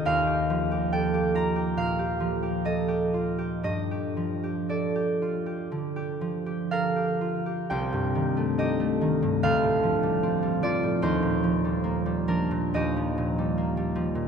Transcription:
<<
  \new Staff \with { instrumentName = "Harp" } { \time 4/4 \key ees \lydian \tempo 4 = 69 <ees'' f'' g'' bes''>4 g''8 bes''8 f''4 ees''4 | ees''4 d''2 <bes' f''>4 | <c'' g''>4 <g' ees''>4 <a' f''>4. <f' d''>8 | <ees' c''>4. <d' bes'>8 <g' ees''>2 | }
  \new Staff \with { instrumentName = "Harp" } { \clef bass \time 4/4 \key ees \lydian <ees, g'>16 g'16 f16 g'16 a'16 g'16 f'16 g'16 bes,16 g'16 f16 g'16 a'16 g'16 f'16 g'16 | g,16 g'16 f16 g'16 a'16 g'16 f'16 g'16 d16 g'16 f16 g'16 a'16 g'16 f'16 g'16 | c,16 g,16 ees16 a16 ees'16 a16 ees16 g,16 d,16 a,16 f16 g16 c'16 g16 f16 a,16 | ees,16 bes,16 f16 g16 bes16 g16 f16 bes,16 ees,16 f16 bes,16 g16 bes16 g16 f16 bes,16 | }
>>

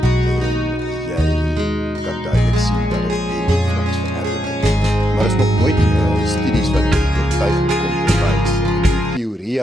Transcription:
<<
  \new Staff \with { instrumentName = "Steel-string acoustic guitar" } { \time 6/8 \key aes \dorian \tempo 4. = 52 <ces aes ees' ges'>8 ees'8 ges'8 ees'8 aes8 ees'8 | <bes, aes'>16 aes16 des'16 f16 aes'16 des'16 <bes, aes'>16 aes16 des'16 f16 aes'16 des'16 | <aes, aes'>16 c'16 ees'16 ges16 aes'16 ees'16 <aes, aes'>16 c'16 ees'16 ges16 aes'16 ees'16 | <des aes'>16 bes16 f'16 f16 aes'16 f'16 <des aes'>16 bes16 f'16 f16 aes'16 f'16 | }
  \new Staff \with { instrumentName = "Clean electric guitar" } { \clef bass \time 6/8 \key aes \dorian r2. | r2. | r2. | <des f aes f' bes'>4 <f aes f' bes'>8 <des f aes f' bes'>4 <aes f' bes'>8 | }
  \new Staff \with { instrumentName = "Fingered electric bass" } { \clef bass \time 6/8 \key aes \dorian ces,4. ees,4. | bes,,4. f,4. | aes,,4. ees,4. | des,4. aes,,4. | }
  \new DrumStaff \with { instrumentName = "Drums" } \drummode { \time 6/8 r4. r4. | r4. r4. | sn16 sn8 tommh16 tommh16 toml16 toml4 tomfh16 tomfh16 | <hh bd>8 hh8 hh8 <hh sn>8 hh8 <hh bd>8 | }
>>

